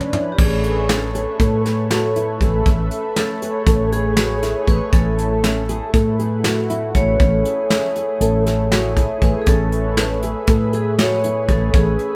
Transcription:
0.00 analog synth pad C#4 D4 B4, mid tom
0.13 nylon-string guitar E4, mid tom
0.32 vibraphone G4
0.38 fretless electric bass A1, analog synth pad A3 G#4 B4 C#5, nylon-string guitar C#4, vibraphone G#4, kick, crash
0.64 closed hi-hat
0.89 analog synth pad A3 A4 B4 C#5, nylon-string guitar C#4, vibraphone A4, snare, closed hi-hat
1.15 nylon-string guitar G#4, closed hi-hat
1.40 fretless electric bass A2, analog synth pad A3 A4 B4 C#5, nylon-string guitar A4, kick, closed hi-hat
1.65 nylon-string guitar G#4, snare, closed hi-hat
1.77 analog synth pad A3 A4 B4 C#5
1.91 nylon-string guitar F#4, snare, closed hi-hat
2.16 nylon-string guitar E4, closed hi-hat
2.28 analog synth pad A3 A4 B4 E5
2.40 fretless electric bass A1, nylon-string guitar G#4, kick, closed hi-hat
2.65 fretless electric bass A1, analog synth pad A3 A4 B4 E5, nylon-string guitar C#4, kick, closed hi-hat
2.91 closed hi-hat
3.16 analog synth pad A3 A4 B4 C#5, nylon-string guitar C#4, vibraphone A4, snare, closed hi-hat
3.42 nylon-string guitar G#4, closed hi-hat
3.66 fretless electric bass A1, analog synth pad A3 G#4 B4 C#5, nylon-string guitar A4, kick, closed hi-hat
3.92 nylon-string guitar G#4, vibraphone G#4, closed hi-hat
4.04 analog synth pad A3 G#4 B4 C#5
4.17 nylon-string guitar F#4, snare, closed hi-hat
4.42 nylon-string guitar E4, snare, closed hi-hat
4.55 analog synth pad A3 G#4 B4 C#5
4.67 fretless electric bass A1, nylon-string guitar G#4, vibraphone B4, kick, closed hi-hat
4.92 fretless electric bass A1, analog synth pad A3 E4 A4, nylon-string guitar C#4, vibraphone A4, kick, closed hi-hat
5.18 closed hi-hat
5.43 analog synth pad A3 E4 A4, nylon-string guitar C#4, snare, closed hi-hat
5.69 nylon-string guitar G#4, closed hi-hat
5.94 fretless electric bass A2, analog synth pad A3 E4 B4, nylon-string guitar A4, kick, closed hi-hat
6.19 nylon-string guitar G#4, closed hi-hat
6.32 analog synth pad A3 E4 F#4
6.44 nylon-string guitar F#4, snare, closed hi-hat
6.70 nylon-string guitar E4, closed hi-hat
6.83 analog synth pad A3 E4 B4
6.95 fretless electric bass A1, nylon-string guitar G#4, vibraphone C#5, kick, closed hi-hat
7.20 fretless electric bass A1, analog synth pad A3 E4 G#4, nylon-string guitar C#4, kick, closed hi-hat
7.45 closed hi-hat
7.70 analog synth pad A3 E4 G#4, nylon-string guitar C#4, snare, closed hi-hat
7.96 nylon-string guitar G#4, closed hi-hat
8.20 fretless electric bass A1, analog synth pad A3 E4 A4, nylon-string guitar A4, closed hi-hat
8.46 nylon-string guitar G#4, snare, closed hi-hat
8.58 analog synth pad A3 E4 G#4
8.72 nylon-string guitar F#4, snare, closed hi-hat
8.97 nylon-string guitar E4, kick, closed hi-hat
9.08 analog synth pad A3 E4 G#4
9.22 fretless electric bass A1, nylon-string guitar G#4, vibraphone B4, kick, closed hi-hat
9.42 vibraphone G#4
9.46 fretless electric bass A1, analog synth pad A3 A4 B4 C#5, nylon-string guitar C#4, vibraphone A4, kick, closed hi-hat
9.72 closed hi-hat
9.97 analog synth pad A3 G#4 B4 E5, nylon-string guitar C#4, vibraphone B4, snare, closed hi-hat
10.23 nylon-string guitar G#4, closed hi-hat
10.47 fretless electric bass A2, analog synth pad A3 G#4 B4 E5, nylon-string guitar A4, kick, closed hi-hat
10.73 nylon-string guitar G#4, vibraphone G#4, closed hi-hat
10.85 analog synth pad A3 G#4 B4 C#5
10.99 nylon-string guitar F#4, vibraphone C#5, snare, closed hi-hat
11.24 nylon-string guitar E4, closed hi-hat
11.35 analog synth pad A3 G#4 B4 C#5
11.48 fretless electric bass A1, nylon-string guitar G#4, vibraphone A4, kick, closed hi-hat
11.73 fretless electric bass A1, analog synth pad A3 G#4 B4 E5, nylon-string guitar C#4, vibraphone G#4, kick, closed hi-hat
11.99 closed hi-hat

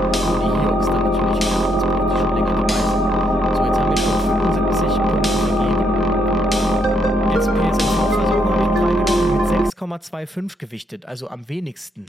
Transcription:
Already playing: wobble bass F1, tonewheel organ G#3 C4 D#4 G4, analog synth pad G#3 G5 D#6, ambient pad F4 C5 G5, digital synth lead C5, downlifter
0.14 open hi-hat
1.41 open hi-hat
1.73 tonewheel organ G#3 C4 D#4 G4
2.69 open hi-hat
3.97 open hi-hat
5.24 open hi-hat
6.52 open hi-hat
6.84 wobble bass F1, tonewheel organ G#3 C4 D#4 G4, digital synth lead C5, analog synth pad C6
7.04 digital synth lead C5
7.35 digital synth lead A#4
7.48 digital synth lead A#4
7.80 open hi-hat
8.12 digital synth lead G#4
8.32 digital synth lead G#4
8.76 digital synth lead F4
9.07 digital synth lead F4, open hi-hat
9.39 digital synth lead F4
9.59 digital synth lead F4

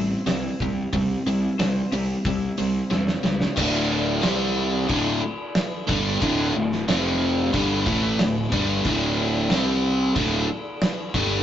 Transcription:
Already playing: fingered electric bass A1, overdriven electric guitar C3 G3, clean electric guitar C4 E4 G4 C5
0.26 fingered electric bass C2, overdriven electric guitar C3 G3, clean electric guitar E4, snare, open hi-hat
0.60 fingered electric bass C2, overdriven electric guitar C3 G3, clean electric guitar G4, kick, open hi-hat
0.93 fingered electric bass C2, overdriven electric guitar C3 G3, clean electric guitar C3, kick, open hi-hat
1.26 fingered electric bass C2, overdriven electric guitar C3 G3, clean electric guitar E4, open hi-hat
1.58 fingered electric bass C2, overdriven electric guitar C3 G3, clean electric guitar C5, snare, open hi-hat
1.92 fingered electric bass C2, overdriven electric guitar C3 G3, clean electric guitar G4, open hi-hat
2.25 fingered electric bass C2, overdriven electric guitar C3 G3, clean electric guitar E4, kick, open hi-hat
2.57 fingered electric bass C2, overdriven electric guitar C3 G3, clean electric guitar C4, open hi-hat
2.90 fingered electric bass E2, overdriven electric guitar C3 G3, clean electric guitar E4, snare
3.07 snare
3.23 fingered electric bass C#2, overdriven electric guitar C3 G3, clean electric guitar G4, snare
3.41 snare
3.56 fingered electric bass D1, overdriven electric guitar D2 A2 D3, kick, crash
4.22 fingered electric bass C2, overdriven electric guitar C3 G3 C4, snare, crash
4.89 fingered electric bass D1, overdriven electric guitar D2 A2 D3, kick, crash
5.55 snare, crash
5.88 fingered electric bass G1, overdriven electric guitar G2 D3 G3, kick
6.21 fingered electric bass D1, overdriven electric guitar D2 A2 D3, kick, crash
6.55 fingered electric bass D1, overdriven electric guitar D2 A2
6.72 snare
6.88 fingered electric bass F1, overdriven electric guitar F2 C3 F3, snare, crash
7.53 fingered electric bass G1, overdriven electric guitar G2 D3 G3, kick, crash
7.86 fingered electric bass A1, overdriven electric guitar A2 E3 A3, kick
8.19 fingered electric bass D1, overdriven electric guitar D2 A2, snare, crash
8.52 fingered electric bass G1, overdriven electric guitar G2 D3 G3, kick
8.85 fingered electric bass D1, overdriven electric guitar D2 A2 D3, kick, crash
9.50 fingered electric bass C2, overdriven electric guitar C3 G3 C4, snare, crash
10.16 fingered electric bass D1, overdriven electric guitar D2 A2 D3, kick, crash
10.81 snare, crash
11.14 fingered electric bass G1, overdriven electric guitar G2 D3 G3, kick

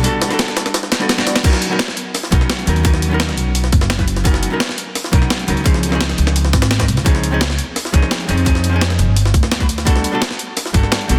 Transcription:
0.03 hollow-body jazz guitar G3 B3 D4 F#4 A4, closed hi-hat
0.21 snare, closed hi-hat
0.27 hollow-body jazz guitar G3 D4, snare, closed hi-hat
0.32 hollow-body jazz guitar F#4 A4
0.39 snare, closed hi-hat
0.48 snare, closed hi-hat
0.57 snare, closed hi-hat
0.66 snare, closed hi-hat
0.74 snare, closed hi-hat
0.83 snare
0.92 snare, closed hi-hat
0.99 hollow-body jazz guitar G3 B3 D4 F#4 A4, snare
1.09 snare, closed hi-hat
1.17 hollow-body jazz guitar G3 B3 D4 F#4 D5, snare, closed hi-hat
1.27 snare, closed hi-hat
1.36 snare, closed hi-hat
1.43 hollow-body jazz guitar F#3 B3 C#4 D#4 A#4, kick, closed hi-hat, crash
1.53 snare
1.62 closed hi-hat
1.69 hollow-body jazz guitar F#3 B3 C#4 D#4 A#4
1.79 snare, closed hi-hat
1.88 snare
1.97 closed hi-hat
2.14 snare, closed hi-hat, open hi-hat
2.23 snare
2.31 upright bass B1, hollow-body jazz guitar F#3 B3 C#4 D#4 A#4, kick, closed hi-hat
2.41 snare
2.50 snare, closed hi-hat
2.59 closed hi-hat
2.66 upright bass D#2, hollow-body jazz guitar F#3 B3 C#4 D#4 A#4, closed hi-hat
2.76 closed hi-hat
2.83 hollow-body jazz guitar F#3 B3 C#4 D#4 A#4, kick, closed hi-hat
2.94 snare
3.02 closed hi-hat
3.08 hollow-body jazz guitar F#3 B3 C#4
3.13 hollow-body jazz guitar D#4 A#4
3.20 snare, closed hi-hat
3.29 snare, closed hi-hat
3.37 upright bass B1, closed hi-hat
3.55 closed hi-hat
3.64 snare
3.72 upright bass F#1, kick, closed hi-hat
3.81 snare
3.90 snare, closed hi-hat
3.97 hollow-body jazz guitar F#3 B3 C#4 D#4 B4, kick, snare, closed hi-hat
4.08 closed hi-hat
4.16 snare, closed hi-hat
4.24 hollow-body jazz guitar F#3 B3 C#4 D#4 A#4, kick, closed hi-hat
4.34 snare
4.43 closed hi-hat
4.50 hollow-body jazz guitar F#3 B3 C#4 D#4 A#4
4.60 snare, closed hi-hat
4.69 snare
4.78 closed hi-hat
4.95 snare, closed hi-hat, open hi-hat
5.04 snare
5.11 upright bass B1, hollow-body jazz guitar F#3 B3 C#4 D#4 A#4, kick, closed hi-hat
5.22 snare
5.30 snare, closed hi-hat
5.39 closed hi-hat
5.47 upright bass C#2, hollow-body jazz guitar F#3 B3 C#4 D#4 A#4, closed hi-hat
5.57 closed hi-hat
5.64 hollow-body jazz guitar F3 C4 C#4 D#4 G#4, kick, closed hi-hat
5.74 snare
5.83 closed hi-hat
5.89 hollow-body jazz guitar F3 C4 C#4, snare
5.94 hollow-body jazz guitar D#4 G#4
6.01 snare, closed hi-hat
6.09 snare, closed hi-hat
6.18 upright bass C#2, closed hi-hat
6.27 snare
6.36 closed hi-hat
6.45 snare
6.53 upright bass G#1, kick, snare, closed hi-hat
6.62 snare, closed hi-hat
6.71 snare, closed hi-hat
6.78 hollow-body jazz guitar F3 C4 C#4 D#4 A#4, kick, snare, closed hi-hat
6.88 upright bass C#2, closed hi-hat
6.97 snare, closed hi-hat
7.04 hollow-body jazz guitar F3 C4 C#4 D#4 G#4, kick, closed hi-hat
7.15 snare
7.23 closed hi-hat
7.31 hollow-body jazz guitar F3 C4 C#4 D#4 G#4
7.41 snare, closed hi-hat
7.50 snare
7.58 closed hi-hat
7.76 snare, closed hi-hat, open hi-hat
7.85 snare
7.92 upright bass C#2, hollow-body jazz guitar F3 C4 C#4 D#4 G#4, kick, closed hi-hat
8.02 snare
8.11 snare, closed hi-hat
8.20 closed hi-hat
8.27 upright bass F2, hollow-body jazz guitar F3 C4 C#4 D#4 G#4, closed hi-hat
8.37 closed hi-hat
8.45 hollow-body jazz guitar F3 C4 C#4 D#4 G#4, kick, closed hi-hat
8.55 snare
8.64 closed hi-hat
8.69 hollow-body jazz guitar F3 C4 C#4
8.74 hollow-body jazz guitar D#4 G#4
8.81 snare, closed hi-hat
8.90 snare, closed hi-hat
8.99 upright bass G1, closed hi-hat
9.16 closed hi-hat
9.25 snare
9.34 upright bass D2, kick, closed hi-hat
9.43 snare
9.52 snare, closed hi-hat
9.59 hollow-body jazz guitar G3 B3 D4 F#4 B4, kick, snare, closed hi-hat
9.69 closed hi-hat
9.78 snare, closed hi-hat
9.85 hollow-body jazz guitar G3 B3 D4 F#4 A4, kick, closed hi-hat
9.96 snare
10.04 closed hi-hat
10.12 hollow-body jazz guitar G3 B3 D4 F#4 A4
10.22 snare, closed hi-hat
10.31 snare
10.39 closed hi-hat
10.57 snare, closed hi-hat, open hi-hat
10.66 snare
10.73 upright bass G1, hollow-body jazz guitar G3 B3 D4 F#4 A4, kick, closed hi-hat
10.83 snare
10.92 snare, closed hi-hat
11.01 closed hi-hat
11.08 upright bass B1, hollow-body jazz guitar G3 B3 D4 F#4 A4, closed hi-hat

